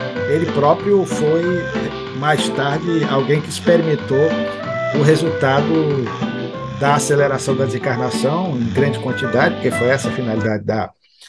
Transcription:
0.00 high timbale medium
0.00 short guiro medium
0.14 0.68 G1 medium
0.14 0.45 B4 loud
0.14 high conga soft
0.14 high timbale medium
0.14 long guiro medium
0.46 0.70 B3 medium
0.46 0.70 D4 medium
0.46 0.71 G4 medium
0.46 0.54 A4 medium
0.46 high conga medium
0.46 high timbale medium
0.46 short guiro medium
0.61 1.07 G4 medium
0.61 high timbale medium
0.61 short guiro medium
0.79 1.05 B1 medium
0.79 high conga soft
0.79 high timbale medium
0.79 long guiro medium
1.09 1.26 E2 medium
1.09 1.34 B3 medium
1.09 1.34 D4 medium
1.09 1.34 F#4 medium
1.09 1.40 B4 medium
1.09 high conga medium
1.09 high timbale medium
1.09 short guiro medium
1.27 1.42 D2 medium
1.27 high timbale medium
1.27 short guiro medium
1.42 1.95 C2 medium
1.42 1.71 C5 medium
1.42 high conga soft
1.42 high timbale medium
1.42 long guiro medium
1.72 1.97 C4 medium
1.72 1.98 E4 medium
1.72 1.80 A4 medium
1.72 high conga medium
1.72 high timbale medium
1.72 short guiro medium
1.76 1.98 G4 medium
1.89 2.35 G4 medium
1.89 high timbale medium
1.89 short guiro medium
2.07 2.39 E2 medium
2.07 high conga soft
2.07 high timbale medium
2.07 long guiro medium
2.37 2.52 C2 medium
2.37 2.61 C4 medium
2.37 2.62 E4 medium
2.37 2.68 G4 medium
2.37 2.62 A4 medium
2.37 high conga medium
2.37 high timbale medium
2.37 low timbale medium
2.37 short guiro medium
2.55 high timbale medium
2.55 short guiro medium
2.70 3.23 D2 medium
2.70 2.85 F#4 medium
2.70 high conga soft
2.70 high timbale medium
2.70 long guiro medium
2.87 3.21 A4 medium
3.02 3.25 A3 medium
3.02 3.25 D4 medium
3.02 3.26 F#4 medium
3.02 high conga medium
3.02 high timbale medium
3.02 short guiro medium
3.19 high timbale medium
3.19 short guiro medium
3.35 3.67 F#2 medium
3.35 high conga soft
3.35 high timbale medium
3.35 long guiro medium
3.65 3.80 D2 medium
3.65 3.89 A3 medium
3.65 3.89 D4 medium
3.65 3.90 F#4 medium
3.65 3.73 A4 medium
3.65 high conga medium
3.65 high timbale medium
3.65 low timbale medium
3.65 short guiro medium
3.81 4.11 B4 medium
3.81 high timbale medium
3.81 short guiro medium
3.99 4.50 G1 medium
3.99 high conga soft
3.99 high timbale medium
3.99 long guiro medium
4.12 4.61 D5 loud
4.30 4.53 B3 medium
4.30 4.53 D4 medium
4.30 4.54 G4 medium
4.30 high conga medium
4.30 high timbale medium
4.30 short guiro medium
4.47 high timbale medium
4.47 short guiro medium
4.60 4.89 B1 medium
4.60 4.93 E5 medium
4.60 high conga soft
4.60 high timbale medium
4.60 long guiro medium
4.92 5.08 B1 medium
4.92 5.17 B3 medium
4.92 5.17 D4 medium
4.92 5.23 G4 medium
4.92 5.17 G4 medium
4.92 high conga medium
4.92 high timbale medium
4.92 short guiro medium
5.11 high timbale medium
5.11 short guiro medium
5.24 5.78 G1 medium
5.24 5.55 B4 loud
5.24 high conga soft
5.24 high timbale medium
5.24 long guiro medium
5.56 5.80 B3 medium
5.56 5.81 D4 medium
5.56 5.81 G4 medium
5.56 5.72 A4 medium
5.56 high conga medium
5.56 high timbale medium
5.56 short guiro medium
5.72 6.33 G4 medium
5.72 high timbale medium
5.72 short guiro medium
5.89 6.16 B1 medium
5.89 high conga soft
5.89 high timbale medium
5.89 long guiro medium
6.06 high timbale medium
6.21 6.35 B1 medium
6.21 6.44 B3 medium
6.21 6.44 D4 medium
6.21 6.44 G4 medium
6.21 6.55 B4 medium
6.21 high conga medium
6.21 low timbale medium
6.21 short guiro medium
6.38 low timbale medium
6.38 short guiro medium
6.53 7.05 C2 medium
6.53 6.86 C5 medium
6.53 high conga soft
6.53 long guiro medium
6.85 7.08 C4 medium
6.85 7.08 E4 medium
6.85 7.08 G4 medium
6.85 7.15 A4 medium
6.85 high conga medium
6.85 short guiro medium
7.01 short guiro medium
7.17 7.31 C2 medium
7.17 7.48 G4 medium
7.17 high conga soft
7.17 long guiro medium
7.34 7.47 E2 medium
7.48 7.62 A1 loud
7.48 7.71 C4 medium
7.48 7.71 E4 medium
7.48 7.72 G4 medium
7.48 7.79 G4 medium
7.48 high conga medium
7.48 short guiro medium
7.66 short guiro medium
7.81 8.33 D2 medium
7.81 7.88 F#4 medium
7.81 high conga soft
7.81 long guiro medium
7.97 8.57 A4 medium
8.13 8.36 A3 medium
8.13 8.36 D4 medium
8.13 8.36 F#4 medium
8.13 high conga medium
8.13 short guiro medium
8.29 short guiro medium
8.45 8.58 D2 loud
8.45 high conga soft
8.45 long guiro medium
8.61 8.74 F#2 medium
8.76 8.90 A1 medium
8.76 8.99 A3 medium
8.76 8.99 D4 medium
8.76 8.99 F#4 medium
8.76 9.07 A4 medium
8.76 high conga medium
8.76 short guiro medium
8.92 short guiro medium
9.08 9.60 G1 medium
9.08 9.25 B4 medium
9.08 high conga soft
9.08 long guiro medium
9.24 9.74 D5 medium
9.40 9.63 B3 medium
9.40 9.63 D4 medium
9.40 9.63 G4 medium
9.40 high conga medium
9.40 short guiro medium
9.56 short guiro medium
9.72 9.85 G1 medium
9.72 10.05 E5 loud
9.72 high conga soft
9.72 long guiro medium
9.89 10.02 B1 medium
10.04 10.17 D2 medium
10.04 10.27 B3 medium
10.04 10.27 D4 soft
10.04 10.27 G4 medium
10.04 10.37 D5 medium
10.04 high conga medium
10.04 short guiro medium
10.20 short guiro medium
10.36 10.47 G1 medium
10.36 10.47 B4 medium
10.36 high conga soft
10.36 long guiro medium

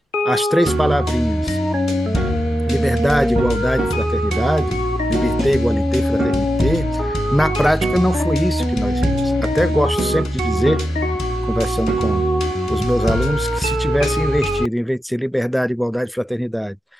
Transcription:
0.14 0.69 G#4 loud
0.66 1.43 D#2 medium
0.66 0.90 D#3 soft
0.66 0.90 A#3 medium
0.66 0.91 C#4 medium
0.66 0.91 F#4 medium
0.66 1.09 F#4 medium
0.66 kick soft
0.66 ride soft
1.07 1.47 D#4 medium
1.07 hi-hat pedal medium
1.07 ride medium
1.47 2.24 F#2 medium
1.47 1.72 D#4 medium
1.47 kick soft
1.47 ride medium
1.74 2.06 C#4 medium
1.88 hi-hat pedal soft
1.88 ride medium
2.06 2.15 A3 medium
2.15 2.28 D#3 medium
2.15 3.40 A#3 medium
2.15 2.28 A#3 medium
2.15 2.28 C#4 medium
2.15 2.28 F#4 medium
2.15 kick medium
2.15 ride medium
2.28 3.06 D#2 medium
2.69 hi-hat pedal medium
2.69 ride medium
2.97 ride soft
3.09 3.87 A#1 medium
3.09 kick soft
3.09 ride soft
3.36 3.49 D#3 soft
3.36 3.50 A#3 medium
3.36 3.50 C#4 medium
3.36 3.50 F#4 medium
3.36 3.92 A#4 medium
3.36 kick medium
3.50 hi-hat pedal soft
3.50 ride medium
3.78 3.90 D#3 medium
3.78 3.90 A#3 medium
3.78 3.90 C#4 medium
3.78 3.91 F#4 medium
3.90 4.67 D#2 medium
3.90 4.29 G#4 medium
3.90 kick soft
3.90 ride soft
4.31 4.70 F#4 medium
4.31 hi-hat pedal soft
4.31 ride medium
4.58 ride soft
4.71 5.48 A#1 medium
4.71 4.96 F#4 medium
4.71 kick soft
4.71 ride soft
5.00 5.41 D#4 loud
5.12 5.36 D#3 medium
5.12 5.37 A#3 soft
5.12 5.37 C#4 medium
5.12 5.37 F#4 medium
5.12 hi-hat pedal soft
5.12 ride medium
5.39 6.64 C#4 medium
5.39 snare soft
5.39 ride soft
5.52 6.15 D#2 medium
5.52 kick soft
5.52 ride medium
5.93 hi-hat pedal medium
5.93 ride medium
6.19 6.27 D#2 soft
6.19 6.32 D#3 medium
6.19 6.32 A#3 medium
6.19 6.33 C#4 medium
6.19 6.33 F#4 medium
6.33 7.10 A#1 medium
6.33 kick soft
6.33 ride soft
6.59 7.01 D#4 medium
6.59 kick medium
6.59 ride medium
6.74 hi-hat pedal soft
6.99 7.38 G#4 medium
7.14 7.91 G#1 medium
7.14 kick soft
7.14 ride soft
7.40 7.55 F#4 medium
7.55 7.68 G#4 medium
7.55 hi-hat pedal soft
7.55 ride medium
7.81 7.94 F#3 medium
7.81 7.95 B3 medium
7.81 7.95 D#4 medium
7.81 8.14 F#4 medium
7.81 ride soft
7.95 8.72 D#2 medium
7.95 kick soft
7.95 ride medium
8.14 8.23 D4 medium
8.20 8.63 D#4 medium
8.36 hi-hat pedal soft
8.36 ride medium
8.60 9.03 B3 medium
8.60 ride soft
8.76 9.53 B1 medium
8.76 kick soft
8.76 ride soft
9.03 9.41 C#4 medium
9.03 kick medium
9.03 ride medium
9.17 hi-hat pedal soft
9.43 9.85 D#4 medium
9.43 ride soft
9.57 9.95 D#2 medium
9.57 kick soft
9.57 ride soft
9.84 10.21 G#4 medium
9.98 10.36 C#2 medium
9.98 10.22 F#3 medium
9.98 10.22 B3 medium
9.98 10.23 D#4 medium
9.98 hi-hat pedal soft
9.98 ride medium
10.25 ride soft
10.38 11.15 D#2 medium
10.38 10.76 F#4 medium
10.38 kick soft
10.38 ride medium
10.66 10.78 D#3 medium
10.66 10.78 A#3 medium
10.66 10.78 C#4 medium
10.66 10.79 F#4 medium
10.79 hi-hat pedal medium
10.79 ride medium
10.96 11.05 D#4 medium
11.02 13.12 F#4 medium
11.19 11.96 A#1 medium
11.19 kick soft
11.19 ride medium
11.60 hi-hat pedal soft
11.60 ride medium
11.86 12.39 D#3 medium
11.86 12.39 A#3 medium
11.86 12.39 C#4 medium
11.86 12.39 F#4 medium
11.86 ride soft
12.00 12.50 D#2 medium
12.00 kick soft
12.00 ride soft
12.41 hi-hat pedal soft
12.41 ride medium
12.55 12.67 F#2 soft
12.68 12.81 D2 medium
12.68 ride soft
12.81 13.58 A#1 medium
12.81 kick soft
12.81 ride medium
13.07 13.58 A#4 medium
13.07 kick medium
13.07 ride medium
13.21 hi-hat pedal soft
13.48 ride soft
13.61 14.39 B1 medium
13.61 13.96 A4 medium
13.61 kick soft
13.61 ride medium
14.00 14.04 G4 medium
14.00 14.39 G#4 medium
14.00 hi-hat pedal medium
14.00 ride medium
14.42 14.65 F#1 medium
14.42 14.65 G#4 medium
14.42 kick soft
14.42 ride soft

